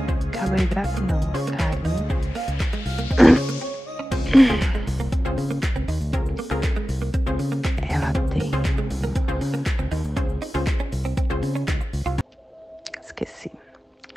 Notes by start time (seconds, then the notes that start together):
Already playing: C#3 G#3 C#4 F4 G#4
0.08 C#2 C4 C#4 F4 G#4 C5, kick, riser, shaker
0.21 closed hi-hat, shaker
0.34 A#3 F5, open hi-hat, shaker
0.46 C#2, muted clean electric guitar stroke, closed hi-hat, shaker
0.58 kick, snare, clap, shaker
0.71 G#3, closed hi-hat, shaker
0.84 C2 F5, muted clean electric guitar stroke, open hi-hat, shaker
0.96 A#3, closed hi-hat, shaker
1.09 C4 D#5, kick, shaker
1.22 C#2, closed hi-hat, shaker
1.34 C#3 C#4 F4 G#4 C5 C#5, muted clean electric guitar stroke, open hi-hat, shaker
1.47 A#3, closed hi-hat, shaker
1.59 C#5, muted clean electric guitar stroke, kick, snare, clap, shaker
1.72 C#2 C4, closed hi-hat, shaker
1.84 D#2 D#4 D#5, open hi-hat, shaker
1.98 D2, closed hi-hat, shaker
2.10 C#2 C4 C#4 F4 G#4 C5, kick, shaker
2.23 closed hi-hat, shaker
2.35 A#3 F5, open hi-hat, shaker
2.48 C#2, muted clean electric guitar stroke, closed hi-hat, shaker
2.60 kick, snare, clap, shaker
2.73 G#3, closed hi-hat, shaker
2.85 C2 F5, muted clean electric guitar stroke, open hi-hat, shaker
2.98 A#3, closed hi-hat, shaker
3.11 C4 D#5, kick, shaker
3.23 C#2, closed hi-hat, shaker
3.36 C#3 C#4 F4 G#4 C5 C#5, muted clean electric guitar stroke, open hi-hat, shaker
3.49 A#3, closed hi-hat, shaker
3.61 C4 C#5
3.74 muted clean electric guitar stroke
3.86 D#5
3.99 C#4
4.11 C#2 C4 C#4 F4 G#4 C5, kick, closed hi-hat, crash, impact, shaker
4.24 shaker
4.37 A#3, open hi-hat, shaker
4.49 C#2 C4 C#4 F4 G#4 C5, muted clean electric guitar stroke, shaker
4.62 kick, snare, clap, closed hi-hat, shaker
4.75 G#3, shaker
4.87 C2, muted clean electric guitar stroke, open hi-hat, shaker
5.00 A#3, shaker
5.12 C4, kick, closed hi-hat, shaker
5.25 C#2 C4 C#4 F4 G#4 C5, shaker
5.38 C#3, muted clean electric guitar stroke, open hi-hat, shaker
5.50 A#3, shaker
5.63 muted clean electric guitar stroke, kick, snare, clap, closed hi-hat, shaker
5.75 C#2 C4, shaker
5.88 D#2 D#4, open hi-hat, shaker
6.01 D2, shaker
6.13 C#2 C4 C#4 F4 G#4 A#4, kick, closed hi-hat, shaker
6.26 shaker
6.38 A#3, open hi-hat, shaker
6.51 C#2 C4 C#4 F4 G#4 A#4, muted clean electric guitar stroke, shaker
6.63 kick, snare, clap, closed hi-hat, shaker
6.76 G#3, shaker
6.89 C2, muted clean electric guitar stroke, open hi-hat, shaker
7.01 A#3, shaker
7.14 C4, kick, closed hi-hat, shaker
7.26 C#2 C4 C#4 F4 G#4 C5, shaker
7.39 C#3, muted clean electric guitar stroke, open hi-hat, shaker
7.52 A#3, shaker
7.64 C4, kick, snare, clap, closed hi-hat, shaker
7.77 C#2, muted clean electric guitar stroke, shaker
7.90 D#2, open hi-hat, shaker
8.02 D2 C#4, shaker
8.15 C#2 C4 C#4 F4 G#4 C5, kick, closed hi-hat, shaker
8.27 shaker
8.40 A#3, open hi-hat, shaker
8.53 C#2 C4 C#4 F4 G#4 C5, muted clean electric guitar stroke, shaker
8.65 kick, snare, clap, closed hi-hat, shaker
8.77 G#3, shaker
8.90 C2, muted clean electric guitar stroke, open hi-hat, shaker
9.03 A#3, shaker
9.15 C4, kick, closed hi-hat, shaker
9.28 C#2 C4 C#4 F4 G#4 C5, shaker
9.41 C#3, muted clean electric guitar stroke, open hi-hat, shaker
9.54 A#3, shaker
9.66 muted clean electric guitar stroke, kick, snare, clap, closed hi-hat, shaker
9.79 C#2 C4, shaker
9.91 D#2 D#4, open hi-hat, shaker
10.04 D2, shaker
10.16 C4 C#4 F4 G#4 C5, kick, closed hi-hat, shaker
10.29 shaker
10.42 D#4, open hi-hat, shaker
10.54 C#2 C4 C#4 F4 G#4 C5, muted clean electric guitar stroke, shaker
10.67 kick, snare, clap, closed hi-hat, shaker
10.79 C#4, shaker
10.92 C2, muted clean electric guitar stroke, open hi-hat, shaker
11.05 C4, shaker
11.17 C4, kick, closed hi-hat, shaker
11.30 C#2 C4 C#4 F4 G#4 C5, shaker
11.43 C#3, muted clean electric guitar stroke, open hi-hat, shaker
11.55 C#4, shaker
11.68 C#2 D#4, kick, snare, clap, closed hi-hat, shaker
11.81 muted clean electric guitar stroke, shaker
11.93 C#2, open hi-hat, shaker
12.06 C2 F4, shaker